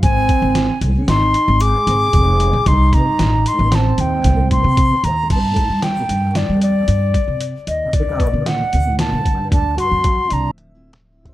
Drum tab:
CC |----------|----------|x---------|----------|
HH |xxxxxxxxxx|xxxxxxxxxx|xxxxxxxxxx|xxxxxxxxxx|
SD |--o-o-----|--o-o-o---|--o-o-----|--o-o-----|
BD |oo------o-|oo----ooo-|oo-----o--|oo---oo-o-|